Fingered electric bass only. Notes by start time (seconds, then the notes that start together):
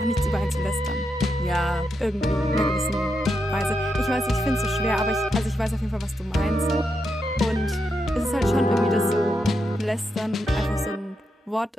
Already playing: F2
0.17 D2
1.20 C#2
2.23 C2
3.25 G1
4.30 A#1
5.31 C2
6.35 D#2
7.36 D2
8.42 G2
9.44 G#2
10.49 C2